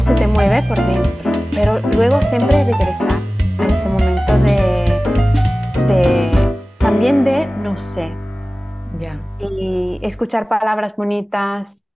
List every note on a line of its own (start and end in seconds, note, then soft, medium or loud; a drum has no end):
0.00 0.43 B1 medium
0.06 0.16 A3 medium
0.06 0.16 B3 medium
0.06 0.16 D4 medium
0.06 0.17 E4 medium
0.17 hi-hat pedal medium
0.17 ride medium
0.35 0.74 G5 medium
0.35 kick medium
0.35 ride medium
0.46 1.02 B1 medium
0.76 1.06 A3 soft
0.76 1.06 B3 soft
0.76 1.06 D4 soft
0.76 1.06 F4 soft
0.76 0.95 F5 medium
0.76 hi-hat pedal medium
0.76 ride medium
0.94 1.02 D5 medium
0.94 ride soft
1.04 1.60 E2 medium
1.04 kick soft
1.04 ride medium
1.25 1.34 G#3 medium
1.25 1.34 B3 medium
1.25 1.34 D4 medium
1.25 1.34 E4 medium
1.34 hi-hat pedal soft
1.34 ride medium
1.52 snare soft
1.52 ride soft
1.63 1.92 A2 medium
1.63 kick soft
1.63 ride medium
1.83 1.93 G3 soft
1.83 1.93 B3 soft
1.83 1.93 C4 soft
1.83 1.93 E4 medium
1.92 2.21 G2 medium
1.92 kick soft
1.92 hi-hat pedal medium
1.92 ride medium
2.11 2.23 D#5 medium
2.11 ride soft
2.21 2.50 A2 medium
2.21 2.41 E5 medium
2.21 kick soft
2.21 ride medium
2.40 2.51 G3 medium
2.40 2.51 B3 medium
2.40 2.51 C4 medium
2.40 2.51 G4 medium
2.40 2.52 F#5 medium
2.40 ride soft
2.51 2.80 G2 medium
2.51 2.71 G5 medium
2.51 kick soft
2.51 hi-hat pedal medium
2.51 ride medium
2.72 2.82 A5 medium
2.80 3.09 E2 medium
2.80 2.94 G#5 medium
2.80 kick soft
2.80 ride soft
3.00 3.10 G#3 medium
3.00 3.10 B3 medium
3.00 3.10 D4 medium
3.00 3.10 F#4 medium
3.09 3.38 G#2 medium
3.09 kick soft
3.09 hi-hat pedal medium
3.09 ride medium
3.39 3.68 F#2 medium
3.39 kick soft
3.39 ride medium
3.59 3.68 G#3 medium
3.59 3.69 B3 soft
3.59 3.68 D4 medium
3.59 3.69 G#4 medium
3.69 3.79 E2 medium
3.69 3.98 E5 medium
3.69 kick soft
3.69 hi-hat pedal soft
3.69 ride medium
3.79 3.88 D2 soft
3.89 3.98 B1 medium
3.98 4.27 D2 medium
3.98 4.18 F5 medium
3.98 kick soft
3.98 ride soft
4.17 4.54 F#5 medium
4.27 4.56 C2 medium
4.27 4.45 A3 medium
4.27 4.44 C4 medium
4.27 4.45 E4 medium
4.27 4.45 F#4 medium
4.27 kick soft
4.27 hi-hat pedal medium
4.27 ride medium
4.46 snare soft
4.57 4.86 A1 medium
4.57 4.88 D5 medium
4.57 kick soft
4.57 ride medium
4.86 5.15 G1 medium
4.86 5.15 D5 medium
4.86 kick soft
4.86 hi-hat pedal soft
4.86 ride medium
5.05 5.15 A#3 medium
5.05 5.15 C4 medium
5.05 5.15 D#4 soft
5.05 5.15 G#4 medium
5.05 ride soft
5.15 5.44 G#1 medium
5.15 5.35 F5 medium
5.15 kick soft
5.15 ride soft
5.34 5.73 F#5 medium
5.34 snare soft
5.45 5.74 A#1 medium
5.45 kick soft
5.45 hi-hat pedal medium
5.45 ride medium
5.63 ride soft
5.74 6.03 C2 medium
5.74 5.91 A#3 soft
5.74 5.92 C4 soft
5.74 5.92 D#4 soft
5.74 5.92 F#4 soft
5.74 6.21 D#5 medium
5.74 kick soft
5.74 ride soft
6.03 6.32 G#1 medium
6.03 6.21 A#3 medium
6.03 6.21 C4 soft
6.03 6.21 D#4 soft
6.03 6.21 F#4 medium
6.03 kick soft
6.03 hi-hat pedal soft
6.03 ride medium
6.33 6.43 G1 medium
6.33 6.44 G2 medium
6.33 6.45 G3 medium
6.33 6.45 B3 medium
6.33 6.46 E4 medium
6.33 6.45 D5 medium
6.33 kick soft
6.33 snare medium
6.80 10.14 G1 medium
6.80 10.18 G2 medium
6.80 10.18 G3 medium
6.80 10.19 B3 soft
6.80 10.19 E4 medium
6.80 10.15 D5 medium
6.80 kick soft
6.80 crash medium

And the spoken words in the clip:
se te mueve por dentro, pero luego siempre regresar a ese momento de, de también de no sé. Ya. Y escuchar palabras bonitas